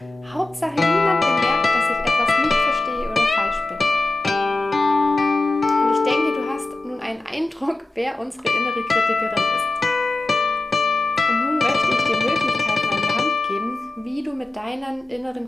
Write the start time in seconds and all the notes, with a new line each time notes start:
Already playing: B2 G4 A4 B4
0.77 E3
0.82 E5
1.22 D5
1.37 E5
1.42 D5
1.64 E5
2.07 D5
2.28 E5
2.44 E5
2.51 D5
3.16 D5
3.35 E5
3.80 D5
4.25 G3 G5
4.72 D4
5.18 G4
5.62 A4
6.10 D5
8.46 D5
8.90 E5
9.37 D5
9.82 B4
10.29 D5
10.72 D5
11.17 E5
11.61 D5
11.68 D5
11.74 D5
11.83 D5
11.91 D5
11.99 D5
12.05 D5
12.13 D5
12.20 D5
12.28 D5
12.36 D5
12.41 D5
12.48 D5
12.54 D5
12.59 D5
12.68 D5
12.76 D5
12.83 D5
12.92 D5
12.97 D5
13.03 D5
13.09 D5
13.19 D5